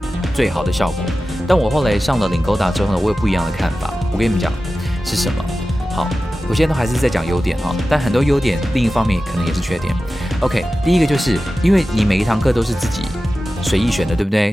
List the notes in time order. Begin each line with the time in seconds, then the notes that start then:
Already playing: F3
0.03 F1 C4, open hi-hat
0.13 F1 F3 F4, closed hi-hat
0.24 F#3, kick, snare, closed hi-hat
0.34 F1 F3 C#4, open hi-hat
0.45 F1 D#3 D#4, open hi-hat
0.55 F1 C4 F4, closed hi-hat
0.66 F#3, kick, closed hi-hat
0.76 F1 F3, closed hi-hat
0.87 F1, open hi-hat
0.97 F1 F3, closed hi-hat
1.08 kick, snare, closed hi-hat
1.18 F1 F3, closed hi-hat
1.29 F1 D#3, open hi-hat
1.39 F2, closed hi-hat
1.50 F3 C5, kick, closed hi-hat
1.60 F1, closed hi-hat
1.71 F1 C4, open hi-hat
1.81 F1 F3 C5, closed hi-hat
1.92 kick, snare, closed hi-hat
2.02 F1 F3, closed hi-hat
2.13 F1 D#3 C5, open hi-hat
2.23 F1 F4, closed hi-hat
2.34 F#3, kick, closed hi-hat
2.44 F1 F3 C#5, closed hi-hat
2.55 F1, open hi-hat
2.65 F1 F3 D#5
2.76 F#3, kick, snare, closed hi-hat
2.86 F1 F3, closed hi-hat
2.97 F1 D#3, open hi-hat
3.07 F1 C5
3.18 F3, kick, closed hi-hat
3.28 F1 A#4, closed hi-hat
3.39 F1 C4, open hi-hat
3.49 F1 F3
3.60 F#3, kick, snare, closed hi-hat
3.70 F1 F3 F#4, open hi-hat
3.81 F1 D#3, open hi-hat
3.91 F1 F4, closed hi-hat
4.02 F#3, kick, closed hi-hat
4.12 F1 F3, closed hi-hat
4.22 F1, open hi-hat
4.33 F1 F3, closed hi-hat
4.43 F#3, kick, snare, closed hi-hat
4.54 F1 F3, closed hi-hat
4.64 F1 D#3, open hi-hat
4.75 F2, closed hi-hat
4.85 F3 F4, kick, closed hi-hat
4.96 F1, closed hi-hat
5.06 F1 C4, open hi-hat
5.17 F1 F3 F4, closed hi-hat
5.27 F#3, kick, snare, closed hi-hat
5.38 F1 F3, closed hi-hat
5.48 F1 D#3 C4 F4, open hi-hat
5.59 F1 C4 F4, closed hi-hat
5.69 F#3, kick, closed hi-hat
5.80 F1 A3 F#4, closed hi-hat
5.90 F1, open hi-hat
6.01 F1 F3 A4, closed hi-hat
6.11 F#3, kick, snare, closed hi-hat
6.22 F1 F3, closed hi-hat
6.32 F1 D#3 C4, open hi-hat
6.43 F1 F4, closed hi-hat
6.53 F3, kick, closed hi-hat
6.64 F1 D#4, closed hi-hat
6.74 F1 C4, open hi-hat
6.85 F1 F3 C4, closed hi-hat
6.95 F#3, kick, snare, closed hi-hat
7.06 F1 F3 C#4, open hi-hat
7.16 F1 D#3, open hi-hat
7.27 F1 C4 F4, closed hi-hat
7.37 F#3, kick, closed hi-hat
7.48 F1 A3, closed hi-hat
7.58 F1, open hi-hat
7.69 F1 F3, closed hi-hat
7.79 F#3, kick, snare, closed hi-hat
7.90 F1 F3, closed hi-hat
8.00 F1 D#3, open hi-hat
8.11 F2
8.21 F3 C5, kick, closed hi-hat
8.32 F1, closed hi-hat
8.42 F1 C4, open hi-hat
8.53 F1 F3 C5
8.63 F#3, kick, snare, closed hi-hat
8.74 F1 F3, closed hi-hat
8.84 F1 D#3 C5, open hi-hat
8.95 F1 F4
9.05 F#3, kick, closed hi-hat
9.15 F1 A3 C#5, closed hi-hat
9.26 F1, open hi-hat
9.36 F1 F3 D#5
9.47 kick, snare, closed hi-hat
9.57 F1 F3, closed hi-hat
9.68 F1 D#3, open hi-hat
9.78 F1 C5, closed hi-hat
9.89 F3, kick, closed hi-hat
9.99 F1 A#4, closed hi-hat
10.10 F1 C4, open hi-hat
10.20 F1 F3, closed hi-hat
10.31 F#3, kick, snare, closed hi-hat
10.41 F1 F3 D#5, open hi-hat
10.52 F1 D#3, open hi-hat
10.62 F1 F4 F5, closed hi-hat
10.73 F#3, kick, closed hi-hat
10.83 F1 A3, snare, closed hi-hat
10.94 F1 F4, open hi-hat
11.04 F1 F#3, closed hi-hat
11.15 D#3, snare, closed hi-hat
11.25 F1 F3, closed hi-hat
11.36 F1 F4, snare, open hi-hat
11.46 F1, snare, closed hi-hat
11.57 F3 F4, kick, closed hi-hat, ride
11.67 F1, closed hi-hat
11.78 F1 C4, open hi-hat, ride
11.88 F1 F3 F4, closed hi-hat
11.99 F#3, kick, snare, closed hi-hat, ride
12.09 F1 F3, closed hi-hat
12.20 F1 D#3 C4 F4, open hi-hat, ride
12.30 F1 C4 F4, closed hi-hat
12.41 F#3, kick, closed hi-hat, ride
12.51 F1 A3 F#4, closed hi-hat
12.62 F1, open hi-hat, ride
12.72 F1 F3 A4, closed hi-hat
12.83 F#3, kick, snare, closed hi-hat, ride
12.93 F1 F3, closed hi-hat
13.04 F1 D#3, open hi-hat, ride
13.14 F1 F4, closed hi-hat
13.25 F3, kick, closed hi-hat, ride
13.35 F1 D#4, closed hi-hat
13.46 F1 C4, open hi-hat, ride
13.56 F1 F3 F4, closed hi-hat
13.67 F#3, kick, snare, closed hi-hat, ride
13.77 F1 F3 C#4, open hi-hat
13.88 F1 D#3 D#4, open hi-hat, ride
13.98 F1 C4 F4, closed hi-hat
14.09 F#3, kick, closed hi-hat, ride
14.19 F1 A3, closed hi-hat